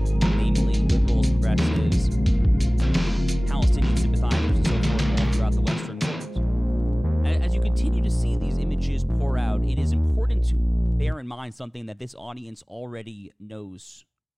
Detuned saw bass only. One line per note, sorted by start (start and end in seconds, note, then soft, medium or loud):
0.00 0.87 G#1 medium
0.90 1.55 A#1 medium
1.58 1.94 D#2 loud
1.92 2.91 A#1 loud
2.94 3.60 F1 loud
3.63 4.28 A#1 loud
4.30 4.66 D#2 loud
4.65 5.64 A#1 loud
6.36 7.01 A#1 loud
7.04 7.39 D#2 loud
7.38 8.37 A#1 medium
8.40 9.05 F1 loud
9.09 9.74 A#1 medium
9.77 10.12 D#2 loud
10.11 11.10 A#1 loud